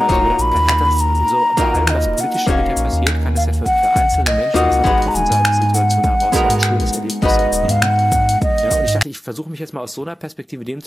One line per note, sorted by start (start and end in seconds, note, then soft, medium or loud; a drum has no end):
0.00 0.43 A#5 loud
0.09 0.34 D#1 medium
0.09 1.55 A#3 medium
0.09 1.55 D#4 medium
0.09 1.55 F4 medium
0.09 1.56 F#4 medium
0.09 1.56 C#5 medium
0.09 kick loud
0.09 cabasa soft
0.39 0.52 A#1 loud
0.39 1.02 B5 loud
0.39 cabasa medium
0.55 1.23 D#2 loud
0.55 cabasa soft
0.69 finger snap medium
0.69 cabasa soft
0.98 1.91 A#5 loud
0.98 cabasa medium
1.15 cabasa soft
1.28 cabasa soft
1.57 2.44 A#3 medium
1.57 2.44 D#4 medium
1.57 2.45 F4 medium
1.57 2.45 F#4 medium
1.57 2.46 A#4 loud
1.57 kick loud
1.57 cabasa medium
1.74 2.05 D#2 loud
1.74 cabasa soft
1.87 2.22 D#5 medium
1.87 finger snap medium
1.87 cabasa soft
2.04 2.14 D#1 loud
2.17 2.49 F#5 medium
2.17 cabasa medium
2.34 cabasa soft
2.46 2.71 D#1 loud
2.46 4.52 A#3 medium
2.46 4.53 C#4 medium
2.46 4.52 D#4 medium
2.46 4.53 F#4 medium
2.46 4.53 C#5 medium
2.46 3.04 F5 medium
2.46 kick loud
2.46 cabasa soft
2.76 2.90 A#1 medium
2.76 cabasa medium
2.93 3.61 D#2 loud
2.93 cabasa soft
3.07 finger snap medium
3.07 cabasa soft
3.36 3.44 F5 medium
3.36 cabasa medium
3.53 cabasa soft
3.66 4.21 F#5 loud
3.66 kick medium
3.66 cabasa soft
3.83 cabasa soft
3.96 kick loud
3.96 cabasa medium
4.12 4.27 D#2 loud
4.12 cabasa soft
4.25 4.38 A#1 medium
4.25 4.58 D#5 medium
4.25 finger snap medium
4.25 cabasa soft
4.54 4.68 D#2 medium
4.54 4.81 A#3 medium
4.54 4.82 D#4 medium
4.54 4.82 F4 medium
4.54 4.82 F#4 medium
4.54 4.82 D#5 medium
4.54 5.10 F#5 loud
4.54 cabasa medium
4.71 4.82 C#2 medium
4.71 cabasa soft
4.84 5.09 G#1 medium
4.84 6.30 G#3 medium
4.84 6.30 B3 medium
4.84 6.30 D#4 medium
4.84 6.31 F#4 medium
4.84 6.31 B4 medium
4.84 kick loud
4.84 cabasa soft
5.02 open hi-hat soft
5.08 5.16 A#5 medium
5.14 5.28 D#1 medium
5.14 5.76 G#5 loud
5.14 cabasa medium
5.31 5.99 G#2 loud
5.31 open hi-hat medium
5.31 cabasa soft
5.45 finger snap loud
5.45 cabasa soft
5.62 open hi-hat soft
5.74 6.93 F#5 loud
5.74 cabasa medium
5.91 open hi-hat medium
5.91 cabasa soft
6.04 kick loud
6.04 cabasa soft
6.20 open hi-hat soft
6.32 7.19 G#3 medium
6.32 7.19 B3 medium
6.32 7.20 D#4 medium
6.32 7.20 F#4 medium
6.32 7.21 A#4 loud
6.32 kick loud
6.32 cabasa medium
6.49 6.81 G#2 loud
6.49 open hi-hat medium
6.49 cabasa soft
6.63 finger snap loud
6.63 cabasa soft
6.79 6.90 G#1 medium
6.79 open hi-hat soft
6.93 cabasa medium
7.10 open hi-hat medium
7.10 cabasa soft
7.22 7.47 G#1 medium
7.22 9.03 G#3 medium
7.22 9.03 B3 medium
7.22 9.03 D#4 medium
7.22 9.03 F#4 medium
7.22 9.03 B4 medium
7.22 7.72 D#5 loud
7.22 kick loud
7.22 cabasa soft
7.39 open hi-hat soft
7.52 7.65 D#1 medium
7.52 cabasa medium
7.68 8.37 G#2 loud
7.68 7.84 F5 medium
7.68 open hi-hat medium
7.68 cabasa soft
7.82 8.42 F#5 medium
7.82 finger snap loud
7.82 cabasa soft
7.99 open hi-hat soft
8.12 kick loud
8.12 cabasa medium
8.29 open hi-hat medium
8.29 cabasa soft
8.41 8.97 D#5 loud
8.41 kick loud
8.41 cabasa soft
8.58 open hi-hat soft
8.71 kick medium
8.71 cabasa medium
8.87 9.03 G#2 medium
8.87 open hi-hat medium
8.87 cabasa soft